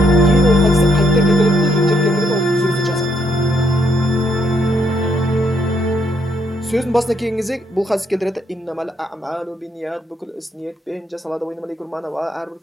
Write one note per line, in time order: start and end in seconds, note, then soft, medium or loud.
0.00 1.96 A#1 medium
0.00 2.00 D3 medium
0.00 2.02 G3 medium
0.00 10.28 F4 medium
0.00 2.00 A#4 medium
0.00 10.31 A6 medium
2.00 10.23 F2 medium
2.00 10.28 C3 medium
2.24 10.28 A3 medium
3.40 10.29 A4 medium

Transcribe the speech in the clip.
Кейін ол хадисті қайтадан келтіреді да екінші рет келтіргенде ол сөзді жазады. Иә орта жағында бар сөздің басына келген кезде бұл хадис келтіреді. Бүкіл іс ниетпен жасалады. Әрбір